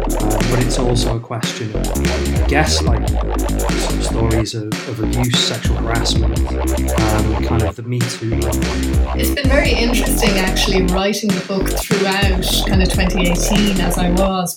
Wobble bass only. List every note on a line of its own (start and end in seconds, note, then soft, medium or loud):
0.00 0.18 D#1 loud
0.20 0.59 D#1 loud
0.61 0.80 D#1 loud
0.82 0.91 D#1 loud
0.92 1.11 G1 loud
1.75 1.93 F1 loud
1.95 2.24 C#2 loud
2.25 2.65 C#2 loud
2.66 2.85 D#2 loud
2.87 3.06 G#1 loud
3.08 3.47 G#1 loud
3.49 3.88 G#1 loud
3.90 4.09 G#1 loud
4.10 4.19 G#1 loud
4.21 4.40 C2 loud
5.03 5.22 A#1 loud
5.65 5.84 G#1 loud
5.85 5.94 G#1 loud
5.95 6.14 G#1 loud
6.16 6.35 C2 loud
6.36 6.76 C2 loud
6.77 7.17 C2 loud
7.18 7.37 C2 loud
7.39 7.48 C2 loud
7.50 7.69 E2 loud
8.32 8.51 C#2 loud
8.53 8.71 C2 loud
8.73 9.33 C2 loud
9.44 9.63 F1 loud
9.65 10.05 F1 loud
10.06 10.46 F1 loud
10.47 10.66 F1 loud
10.68 10.77 F1 loud
10.79 10.97 G#1 loud
11.61 11.80 G1 loud
12.22 12.41 F1 loud
12.43 12.51 F1 loud
12.53 12.72 F1 loud
12.73 12.92 D#1 loud
12.94 13.33 D#1 loud
13.35 13.74 D#1 loud
13.76 13.95 D#1 loud
13.97 14.06 D#1 loud
14.07 14.26 G1 loud